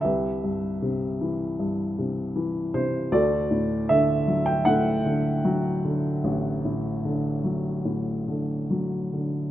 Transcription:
<<
  \new Staff \with { instrumentName = "Upright piano" } { \time 4/4 \key d \mixolydian \tempo 4 = 77 << { e''4 r2 r8 c''8 | d''4 e''8. g''16 fis''2~ | fis''2. r4 | } \\ { <g' b'>2 r2 | <fis' a'>4 a'4 a'2~ | a'2. r4 | } >> }
  \new Staff \with { instrumentName = "Upright piano" } { \clef bass \time 4/4 \key d \mixolydian c,8 g,8 c8 e8 g,8 c8 e8 c8 | d,8 a,8 d8 fis8 a,8 d8 fis8 d8 | a,,8 a,8 d8 fis8 a,8 d8 fis8 d8 | }
>>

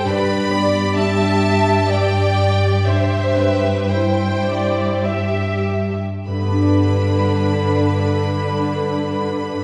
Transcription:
<<
  \new Staff \with { instrumentName = "Violin section" } { \time 3/4 \key g \major \tempo 4 = 53 b''4 a''4 g''4 | e''4 g''4 r4 | b''2. | }
  \new Staff \with { instrumentName = "Viola section" } { \time 3/4 \key g \major b'8 d''8 e''4 d''4 | c''8 b'8 c''8 d''8 e''8 r8 | <d d'>2. | }
  \new Staff \with { instrumentName = "Violin section" } { \time 3/4 \key g \major << { d''8 d''8 e''4 d''4 | c''4 c''4 e''8. r16 | <d' b'>2. | } \\ { g'2. | g'4 e'8 e'8 g'8. r16 | r2. | } >> }
  \new Staff \with { instrumentName = "Harp" } { \time 3/4 \key g \major << { <g, g'>8 b8 d'8 g'8 b'8 g'8 | g,8 c'8 e'8 g'8 c''8 g'8~ | g'2. | } \\ { r2. | r2. | <g, g b d' g' d''>2. | } >> }
  \new Staff \with { instrumentName = "Cello section" } { \clef bass \time 3/4 \key g \major g,2.~ | g,2~ g,8. r16 | g,2. | }
>>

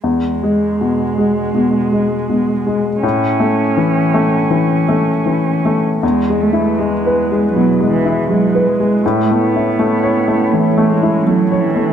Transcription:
<<
  \new Staff \with { instrumentName = "Ambient pad" } { \time 4/4 \key e \major \tempo 4 = 80 << { r1 | r1 | <gis' b'>1 | <cis' cis''>1 | } \\ { r1 | r1 | e'1~ | e'1 | } >> }
  \new Staff \with { instrumentName = "Cello" } { \clef bass \time 4/4 \key e \major gis1 | cis'2.~ cis'8. r16 | gis8 a8 gis4 fis8 e8 fis8 gis8 | a8 b4. a8 gis8 fis8 e8 | }
  \new Staff \with { instrumentName = "Upright piano" } { \clef bass \time 4/4 \key e \major e,8 gis8 b,8 gis8 b,8 gis8 b,8 gis8 | a,8 a8 e8 a8 e8 a8 e8 a8 | \tuplet 3/2 { e,8 gis8 e'8 gis8 b'8 gis8 b,8 gis8 e'8 gis8 b'8 gis8 } | \tuplet 3/2 { a,8 a8 e'8 a8 cis''8 a8 e8 a8 e'8 a8 cis''8 a8 } | }
>>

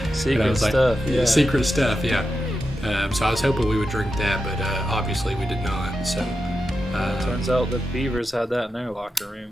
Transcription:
<<
  \new Staff \with { instrumentName = "Lead electric guitar" } { \time 4/4 \key c \minor \tempo 4 = 59 bes'8 c''2 r8 c'''16 bes''16 c'''16 g''16 | bes''16 g''16 bes''16 f''16 g''16 f''16 g''16 ees''16 f''8 c''8 r4 | }
  \new Staff \with { instrumentName = "Distorted electric guitar" } { \clef bass \time 4/4 \key c \minor ees,8 c,4 f,8 ees,8 c,8 f,8 bes,8 | c,4 bes,8 f,4 fis,8 f,4 | }
  \new Staff \with { instrumentName = "Distorted electric guitar" } { \clef bass \time 4/4 \key c \minor ees,8 c,4 f,8 ees,8 c,8 f,8 bes,8 | c,4 bes,8 f,4 fis,8 f,4 | }
  \new Staff \with { instrumentName = "Distorted electric guitar" } { \clef bass \time 4/4 \key c \minor ees,8 c,4 f,8 ees,8 c,8 f,8 bes,8 | c,4 bes,8 f,4 fis,8 f,4 | }
  \new Staff \with { instrumentName = "Fingered electric bass" } { \clef bass \time 4/4 \key c \minor ees,,8 c,,4 f,,8 ees,,8 c,,8 f,,8 bes,,8 | c,,4 bes,,8 f,,4 fis,,8 f,,4 | }
  \new DrumStaff \with { instrumentName = "Drums" } \drummode { \time 4/4 <bd cymr>8 <bd cymr>8 cymr8 <bd cymr>8 <cymr sn>8 cymr8 <bd cymr>8 <bd cymr>8 | <cymc bd>8 cymr8 <bd cymr>8 <bd cymr>8 <cymr sn>8 <bd cymr>8 <bd cymr>8 cymr8 | }
>>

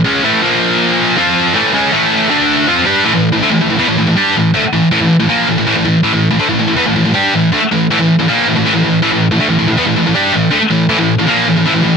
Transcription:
\new Staff \with { instrumentName = "Distorted electric guitar" } { \clef bass \time 4/4 \tempo 4 = 160 <cis gis cis'>8 <a, e a>8 <bes, f bes>2 <f c' f'>4 | <a, e a>8 <cis gis cis'>8 <a, e a>4 <d a d'>4 <f c' f'>8 <g d' g'>8 | <a, e>16 <a, e>8 <a, e>16 <d a>16 <a, e>16 <a, e>16 <a, e>16 <e b>16 <a, e>16 <a, e>16 <a, e>16 <g d' g'>8 <a, e>8 | <d a>16 r16 <a, e>8 <a, e>16 <a, e>8 <a, e>16 <bes, f bes>8 <a, e>16 <a, e>16 <a, e>16 <a, e>16 <a, e>8 |
<a, e>16 <a, e>8 <a, e>16 <d a>16 <a, e>16 <a, e>16 <a, e>16 <e b>16 <a, e>16 <a, e>16 <a, e>16 <g d' g'>8 <a, e>8 | <d a>16 r16 <a, e>8 <a, e>16 <a, e>8 <a, e>16 <bes, f bes>8 <a, e>16 <a, e>16 <a, e>16 <a, e>16 <a, e>8 | <a, e>16 <a, e>8 <a, e>16 <d a>16 <a, e>16 <a, e>16 <a, e>16 <e b>16 <a, e>16 <a, e>16 <a, e>16 <g d' g'>8 <a, e>8 | <d a>16 r16 <a, e>8 <a, e>16 <a, e>8 <a, e>16 <bes, f bes>8 <a, e>16 <a, e>16 <a, e>16 <a, e>16 <a, e>8 | }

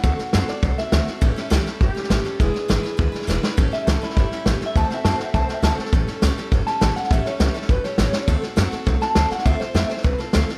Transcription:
<<
  \new Staff \with { instrumentName = "Clean electric guitar" } { \time 4/4 \key d \major \tempo 4 = 204 fis''4. d''8 r8 e''4.~ | e''2 g'2 | gis'2.~ gis'8 r8 | r8 e''8 a'8 e'8 e'4 \tuplet 3/2 { r4 e''8 } |
\tuplet 3/2 { a''8 c''8 e''8 a''8 c''8 e''8 a''8 c''8 e''8 a''8 c''8 a'8~ } | a'4. r4 a''4 fis''8 | e''8 cis''8 e''8 cis''8 b'8 cis''4. | r2 r8 a''4 fis''8 |
e''8 c''8 e''8 c''8 b'8 a'4. | }
  \new Staff \with { instrumentName = "Steel-string acoustic guitar" } { \time 4/4 \key d \major <d a c' fis' a'>8 <c' fis' a'>8 <d a c' fis' a'>8 <c' fis' a'>8 <a c' fis' a'>8 <c' fis' a'>8 <d a c' fis' a'>8 <c' fis' a'>8 | <a, e g cis' g' a'>8 <g cis' g' a'>8 <a, e g cis' g' a'>8 <g cis' g' a'>8 <g cis' g' a'>8 <g cis' g' a'>8 <a, e g cis' g' a'>8 <g cis' g' a'>8 | <e gis d' e' b'>8 <d' e' b'>8 <e gis d' e' b'>8 <d' e' b'>8 <gis d' e' b'>8 <d' e' b'>8 <e gis d' e' b'>8 <d' e' b'>8 | <a, e g cis' g' a'>8 <g cis' g' a'>8 <a, e g cis' g' a'>8 <g cis' g' a'>8 <g cis' g' a'>8 <g cis' g' a'>8 <a, e g cis' g' a'>8 <g cis' g' a'>8 |
<d a c' fis' a'>8 <c' fis' a'>8 <d a c' fis' a'>8 <c' fis' a'>8 <a c' fis' a'>8 <c' fis' a'>8 <d a c' fis' a'>8 <c' fis' a'>8 | <a, e g cis' g' a'>8 <g cis' g' a'>8 <a, e g cis' g' a'>8 <g cis' g' a'>8 <g cis' g' a'>8 <g cis' g' a'>8 <a, e g cis' g' a'>8 <g cis' g' a'>8 | <a, e g cis' g' a'>8 <g cis' g' a'>8 <a, e g cis' g' a'>8 <g cis' g' a'>8 <g cis' g' a'>8 <g cis' g' a'>8 <a, e g cis' g' a'>8 <g cis' g' a'>8 | <d a c' fis' a'>8 <c' fis' a'>8 <d a c' fis' a'>8 <c' fis' a'>8 <a c' fis' a'>8 <c' fis' a'>8 <d a c' fis' a'>8 <c' fis' a'>8 |
<d a c' f' a'>8 <c' f' a'>8 <d a c' f' a'>8 <c' f' a'>8 <a c' f' a'>8 <c' f' a'>8 <d a c' f' a'>8 <c' f' a'>8 | }
  \new Staff \with { instrumentName = "Upright bass" } { \clef bass \time 4/4 \key d \major d,8 r8 fis,8 r8 c,8 r8 d,8 r8 | a,,8 r8 cis,8 r8 g,,8 r8 a,,8 r8 | e,,8 r8 gis,,8 r8 d,8 r8 e,,8 r8 | a,,8 r8 cis,8 r8 g,,8 r8 a,,8 r8 |
d,8 r8 fis,8 r8 c,8 r8 d,8 r8 | a,,8 r8 cis,8 r8 g,,8 r8 a,,8 r8 | a,,8 r8 cis,8 r8 g,,8 r8 a,,8 r8 | d,8 r8 fis,8 r8 c,8 r8 d,8 r8 |
d,8 r8 f,8 r8 c,8 r8 d,8 r8 | }
  \new DrumStaff \with { instrumentName = "Drums" } \drummode { \time 4/4 <bd sn>8 sn8 <hhp sn>8 sn8 <bd sn>8 sn8 <hhp sn>8 sn8 | <bd sn>8 sn8 <hhp sn>8 sn8 <bd sn>8 sn16 sn16 <hhp sn>8 sn8 | <bd sn>8 sn8 <hhp sn>8 sn8 <bd sn>8 sn16 sn16 <hhp sn>8 sn8 | <bd sn>8 sn8 <hhp sn>8 sn16 sn16 <bd sn>8 sn8 <hhp sn>8 sn8 |
<bd sn>8 sn8 <hhp sn>8 sn8 <bd sn>8 sn8 <hhp sn>8 sn16 sn16 | <bd sn>8 sn8 <hhp sn>8 sn8 <bd sn>8 sn8 <hhp sn>8 sn16 sn16 | <bd sn>8 sn8 <hhp sn>8 sn16 sn16 <bd sn>8 sn8 <hhp sn>8 sn8 | <bd sn>8 sn8 <hhp sn>8 sn8 <bd sn>8 sn8 <hhp sn>8 sn16 sn16 |
<bd sn>8 sn8 <hhp sn>8 sn16 sn16 <bd sn>8 sn8 <hhp sn>8 sn8 | }
>>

